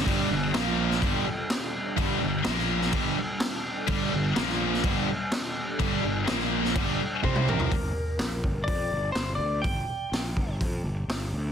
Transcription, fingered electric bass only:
\new Staff \with { instrumentName = "Fingered electric bass" } { \clef bass \time 4/4 \key g \minor \tempo 4 = 125 g,,8 g,,8 bes,,4 g,,8 r4. | g,,8 g,,8 bes,,4 r2 | g,,8 g,,8 bes,,4 g,,8 r4. | g,,8 g,,8 bes,,4 g,,8 r8 c,4 |
g,,8 r8 bes,,8 g,,8 f,8 g,,8 g,,8 d,8 | g,,8 r8 bes,,8 g,,8 f,8 g,,8 g,,8 d,8 | }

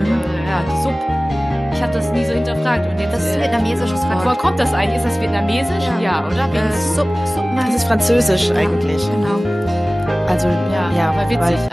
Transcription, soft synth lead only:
\new Staff \with { instrumentName = "Soft synth lead" } { \time 4/4 \key f \minor \tempo 4 = 144 r4. aes''8 g''4 f''4 | ees''4 des''8 ees''4. ees''8 ees''8 | f''8 aes''4. aes''4 g''8 f''8 | f''2.~ f''8 r8 |
r4. g''4 f''8 ees''4 | aes'2. f''4 | ees''4. ees''8 g''4 f''8 ees''8 | }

